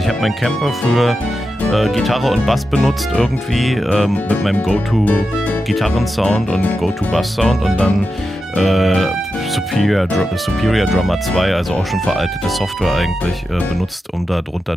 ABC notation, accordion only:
X:1
M:3/4
L:1/8
Q:"Swing" 1/4=155
K:F#phr
V:1 name="Accordion"
(3e g ^a c' b a g | f e d B A B | c z c ^e z2 | z6 |
z2 c e z2 | z6 | z2 c f z2 | z f e2 g2 |
f2 z2 e d- | d f2 e2 z | z a g2 b2 | ^a2 z4 |]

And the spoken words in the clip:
Ich habe meinen Camper für äh, Gitarre und Bass benutzt irgendwie ähm, mit meinem Go-To Gitarrensound und Go-To-Bass-Sound und dann äh, Superior, Superior Drummer 2, also auch schon veraltete Software eigentlich äh, benutzt, um da drunter